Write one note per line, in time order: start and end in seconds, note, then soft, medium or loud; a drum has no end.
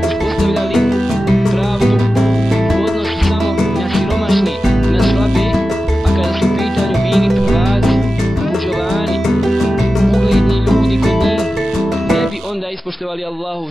0.00 0.18 E2 medium
0.00 0.52 E4 loud
0.00 0.20 E5 medium
0.00 muted nylon-string guitar stroke medium
0.00 cowbell loud
0.00 long guiro medium
0.00 maracas medium
0.20 0.37 D2 medium
0.20 0.55 A4 medium
0.20 claves medium
0.20 maracas soft
0.37 1.21 E2 medium
0.37 0.55 E3 medium
0.37 0.55 G3 medium
0.37 0.55 C4 medium
0.37 0.54 E4 medium
0.37 cowbell medium
0.37 short guiro medium
0.37 maracas medium
0.55 0.72 G3 soft
0.55 0.73 C4 soft
0.55 0.72 E4 medium
0.55 0.91 E4 medium
0.55 cowbell medium
0.55 short guiro medium
0.55 maracas soft
0.72 0.90 B2 medium
0.72 0.90 D3 medium
0.72 0.91 G3 medium
0.72 0.91 B3 medium
0.72 0.90 E4 medium
0.72 cowbell loud
0.72 long guiro medium
0.72 claves medium
0.72 maracas medium
0.91 1.09 G3 soft
0.91 1.09 B3 soft
0.91 1.08 E4 soft
0.91 1.26 G4 medium
0.91 maracas soft
1.09 1.26 B2 medium
1.09 1.26 D3 medium
1.09 1.27 G3 medium
1.09 1.15 A3 loud
1.09 1.27 B3 medium
1.09 1.26 E4 medium
1.09 cowbell medium
1.09 short guiro medium
1.09 maracas medium
1.27 1.77 B1 medium
1.27 1.44 G3 soft
1.27 1.45 B3 soft
1.27 1.44 E4 medium
1.27 1.62 E4 medium
1.27 cowbell medium
1.27 short guiro medium
1.27 claves medium
1.27 maracas soft
1.45 muted nylon-string guitar stroke medium
1.45 cowbell loud
1.45 long guiro medium
1.45 maracas medium
1.63 1.80 B4 medium
1.63 maracas soft
1.80 2.64 A1 medium
1.80 1.98 B2 medium
1.80 1.98 D3 medium
1.80 1.98 G3 medium
1.80 1.98 B3 medium
1.80 1.97 E4 medium
1.80 2.15 G4 medium
1.80 cowbell medium
1.80 short guiro medium
1.80 claves medium
1.80 maracas medium
1.99 2.15 G3 soft
1.99 2.16 B3 soft
1.99 2.15 E4 soft
1.99 cowbell medium
1.99 short guiro medium
1.99 maracas soft
2.15 2.33 E3 medium
2.15 2.33 G3 medium
2.15 2.33 C4 medium
2.15 2.51 E4 medium
2.15 2.33 E4 medium
2.15 cowbell loud
2.15 long guiro medium
2.15 maracas medium
2.34 2.52 G3 soft
2.34 2.52 C4 soft
2.34 2.51 E4 soft
2.34 maracas soft
2.51 2.69 E3 medium
2.51 2.69 G3 medium
2.51 2.68 C4 medium
2.51 2.68 E4 medium
2.51 2.86 A4 medium
2.51 cowbell medium
2.51 short guiro medium
2.51 claves medium
2.51 maracas medium
2.69 3.18 E2 medium
2.69 2.86 G3 soft
2.69 2.86 C4 soft
2.69 2.86 E4 medium
2.69 cowbell medium
2.69 short guiro medium
2.69 maracas soft
2.87 3.04 E5 medium
2.87 muted nylon-string guitar stroke medium
2.87 cowbell loud
2.87 long guiro medium
2.87 maracas medium
3.04 3.39 A4 medium
3.04 claves medium
3.04 maracas soft
3.21 4.05 E2 loud
3.21 3.39 E3 medium
3.21 3.40 G3 medium
3.21 3.40 C4 medium
3.21 3.38 E4 medium
3.21 cowbell medium
3.21 short guiro medium
3.21 maracas medium
3.40 3.57 G3 soft
3.40 3.58 C4 soft
3.40 3.57 E4 soft
3.40 3.75 E4 medium
3.40 cowbell medium
3.40 short guiro medium
3.40 maracas soft
3.57 3.75 B2 medium
3.57 3.75 D3 medium
3.57 3.75 G3 medium
3.57 3.75 B3 medium
3.57 3.74 E4 medium
3.57 cowbell loud
3.57 long guiro medium
3.57 claves medium
3.57 maracas medium
3.76 3.93 G3 soft
3.76 3.93 B3 soft
3.76 3.93 E4 soft
3.76 4.10 G4 medium
3.76 maracas soft
3.93 4.10 B2 medium
3.93 4.10 D3 medium
3.93 4.11 G3 medium
3.93 4.27 A3 medium
3.93 4.11 B3 medium
3.93 4.10 E4 medium
3.93 cowbell medium
3.93 short guiro medium
3.93 maracas medium
4.10 4.60 E2 medium
4.10 4.28 G3 soft
4.10 4.28 B3 medium
4.10 4.45 E4 medium
4.10 4.28 E4 medium
4.10 cowbell medium
4.10 short guiro medium
4.10 claves medium
4.10 maracas soft
4.29 4.46 G3 medium
4.29 muted nylon-string guitar stroke medium
4.29 cowbell loud
4.29 long guiro medium
4.29 maracas medium
4.46 4.64 A3 medium
4.46 4.64 B4 medium
4.46 maracas soft
4.64 5.47 A1 medium
4.64 4.81 B2 medium
4.64 4.82 D3 medium
4.64 4.82 G3 medium
4.64 4.82 B3 medium
4.64 4.81 E4 medium
4.64 4.99 G4 medium
4.64 cowbell medium
4.64 short guiro medium
4.64 claves medium
4.64 maracas medium
4.82 4.98 G3 soft
4.82 5.00 B3 soft
4.82 4.99 E4 medium
4.82 cowbell medium
4.82 short guiro medium
4.82 maracas soft
4.99 5.16 E3 medium
4.99 5.17 G3 medium
4.99 5.17 C4 medium
4.99 5.34 E4 medium
4.99 5.16 E4 medium
4.99 cowbell loud
4.99 long guiro medium
4.99 maracas medium
5.17 5.33 G3 soft
5.17 5.34 C4 soft
5.17 5.34 E4 soft
5.17 maracas soft
5.34 5.52 E3 medium
5.34 5.52 G3 medium
5.34 5.52 C4 medium
5.34 5.52 E4 medium
5.34 5.69 A4 medium
5.34 cowbell medium
5.34 short guiro medium
5.34 claves medium
5.34 maracas medium
5.52 5.85 E2 loud
5.52 5.70 G3 soft
5.52 5.70 C4 soft
5.52 5.70 E4 medium
5.52 cowbell medium
5.52 short guiro medium
5.52 maracas soft
5.70 5.87 E5 medium
5.70 muted nylon-string guitar stroke medium
5.70 cowbell loud
5.70 long guiro medium
5.70 maracas medium
5.87 6.04 D2 medium
5.87 6.23 A4 medium
5.87 claves medium
5.87 maracas soft
6.05 6.88 E2 medium
6.05 6.23 E3 medium
6.05 6.23 G3 medium
6.05 6.23 C4 medium
6.05 6.22 E4 medium
6.05 cowbell medium
6.05 short guiro medium
6.05 maracas medium
6.23 6.40 G3 soft
6.23 6.41 C4 soft
6.23 6.41 E4 medium
6.23 6.58 E4 loud
6.23 cowbell medium
6.23 short guiro medium
6.23 maracas soft
6.41 6.58 B2 medium
6.41 6.58 D3 medium
6.41 6.58 G3 medium
6.41 6.58 B3 medium
6.41 6.57 E4 medium
6.41 cowbell loud
6.41 long guiro medium
6.41 claves medium
6.41 maracas medium
6.58 6.75 G3 soft
6.58 6.75 B3 soft
6.58 6.76 E4 medium
6.58 6.93 G4 medium
6.58 maracas soft
6.75 6.93 B2 medium
6.75 6.94 D3 medium
6.75 6.94 G3 medium
6.75 7.10 A3 medium
6.75 6.92 B3 medium
6.75 6.92 E4 medium
6.75 cowbell medium
6.75 short guiro medium
6.75 maracas medium
6.93 7.44 B1 loud
6.93 7.10 G3 soft
6.93 7.11 B3 soft
6.93 7.11 E4 soft
6.93 7.29 E4 medium
6.93 cowbell medium
6.93 short guiro medium
6.93 claves medium
6.93 maracas soft
7.11 7.49 G3 loud
7.11 muted nylon-string guitar stroke medium
7.11 cowbell loud
7.11 long guiro medium
7.11 maracas medium
7.30 7.47 B4 medium
7.30 maracas soft
7.47 8.31 A1 medium
7.47 7.64 B2 medium
7.47 7.64 D3 medium
7.47 7.65 G3 medium
7.47 7.64 B3 medium
7.47 7.63 E4 medium
7.47 7.82 G4 medium
7.47 cowbell medium
7.47 short guiro medium
7.47 claves medium
7.47 maracas medium
7.65 7.81 G3 soft
7.65 7.82 B3 soft
7.65 cowbell medium
7.65 short guiro medium
7.65 maracas soft
7.81 7.99 E3 medium
7.81 8.00 G3 medium
7.81 8.00 C4 medium
7.81 7.98 E4 medium
7.81 8.17 E4 medium
7.81 cowbell loud
7.81 long guiro medium
7.81 maracas medium
7.99 8.16 G3 soft
7.99 8.17 C4 soft
7.99 8.17 E4 soft
7.99 maracas soft
8.17 8.35 E3 medium
8.17 8.35 G3 medium
8.17 8.35 C4 medium
8.17 8.34 E4 medium
8.17 8.53 A4 medium
8.17 cowbell medium
8.17 short guiro medium
8.17 claves medium
8.17 maracas medium
8.21 8.38 D4 medium
8.35 8.69 E2 medium
8.35 8.52 G3 soft
8.35 8.53 C4 soft
8.35 8.53 E4 medium
8.35 cowbell medium
8.35 short guiro medium
8.35 maracas soft
8.40 9.06 E4 medium
8.53 8.72 E5 medium
8.53 muted nylon-string guitar stroke medium
8.53 cowbell loud
8.53 long guiro medium
8.53 maracas medium
8.72 8.88 D2 medium
8.72 9.07 A4 medium
8.72 claves medium
8.72 maracas soft
8.89 9.73 E2 medium
8.89 9.06 E3 medium
8.89 9.07 G3 medium
8.89 9.06 C4 medium
8.89 9.05 E4 medium
8.89 cowbell medium
8.89 short guiro medium
8.89 maracas medium
9.06 9.23 G3 soft
9.06 9.25 C4 soft
9.06 9.24 E4 medium
9.06 9.25 E4 medium
9.06 cowbell medium
9.06 short guiro medium
9.06 maracas soft
9.24 9.42 B2 medium
9.24 9.42 D3 medium
9.24 9.42 G3 medium
9.24 9.42 B3 medium
9.24 9.40 E4 medium
9.24 cowbell loud
9.24 long guiro medium
9.24 claves medium
9.24 maracas medium
9.42 9.59 G3 soft
9.42 9.62 B3 medium
9.42 9.59 E4 soft
9.42 9.78 G4 medium
9.42 maracas soft
9.60 9.77 B2 medium
9.60 9.77 D3 medium
9.60 9.78 G3 medium
9.60 9.77 B3 medium
9.60 9.76 E4 medium
9.60 cowbell medium
9.60 short guiro medium
9.60 maracas medium
9.64 9.98 A3 medium
9.77 10.28 B1 loud
9.77 9.95 G3 soft
9.77 9.95 B3 medium
9.77 9.95 E4 medium
9.77 10.13 E4 medium
9.77 cowbell medium
9.77 short guiro medium
9.77 claves medium
9.77 maracas soft
9.95 10.34 G3 medium
9.95 muted nylon-string guitar stroke medium
9.95 cowbell loud
9.95 long guiro medium
9.95 maracas medium
10.14 10.31 B4 medium
10.14 maracas soft
10.31 11.15 A1 medium
10.31 10.48 B2 medium
10.31 10.48 D3 medium
10.31 10.49 G3 medium
10.31 10.49 B3 medium
10.31 10.48 E4 loud
10.31 10.67 G4 medium
10.31 cowbell medium
10.31 short guiro medium
10.31 claves medium
10.31 maracas medium
10.49 10.67 G3 soft
10.49 10.67 B3 medium
10.49 10.66 E4 soft
10.49 cowbell medium
10.49 short guiro medium
10.49 maracas soft
10.67 10.85 E3 medium
10.67 10.85 G3 medium
10.67 10.85 C4 medium
10.67 11.02 E4 medium
10.67 10.84 E4 medium
10.67 cowbell loud
10.67 long guiro medium
10.67 maracas medium
10.85 11.02 G3 soft
10.85 11.02 C4 soft
10.85 11.02 E4 medium
10.85 maracas soft
11.02 11.20 E3 medium
11.02 11.20 G3 medium
11.02 11.20 C4 medium
11.02 11.19 E4 medium
11.02 11.38 A4 medium
11.02 cowbell medium
11.02 short guiro medium
11.02 claves medium
11.02 maracas medium
11.20 11.54 E2 loud
11.20 11.38 G3 soft
11.20 11.38 C4 soft
11.20 11.38 E4 medium
11.20 cowbell medium
11.20 short guiro medium
11.20 maracas soft
11.38 11.56 E5 medium
11.38 muted nylon-string guitar stroke medium
11.38 cowbell loud
11.38 long guiro medium
11.38 maracas medium
11.56 11.72 D2 medium
11.56 11.91 A4 medium
11.56 claves medium
11.56 maracas soft
11.73 12.05 E2 medium
11.73 11.91 E3 medium
11.73 11.91 G3 medium
11.73 11.91 C4 medium
11.73 11.90 E4 medium
11.73 cowbell medium
11.73 short guiro medium
11.73 maracas medium
11.91 12.09 G3 soft
11.91 12.09 C4 soft
11.91 12.09 E4 medium
11.91 12.08 E4 medium
11.91 cowbell medium
11.91 short guiro medium
11.91 maracas soft
12.08 12.25 E2 medium
12.08 12.24 E2 medium
12.08 12.24 B2 medium
12.08 12.24 D3 medium
12.08 12.24 G3 medium
12.08 12.24 B3 medium
12.08 12.26 E4 medium
12.08 12.24 E4 medium
12.08 12.26 B4 medium
12.08 12.26 D5 medium
12.08 low bongo loud
12.08 long guiro loud
12.08 claves loud
12.08 maracas loud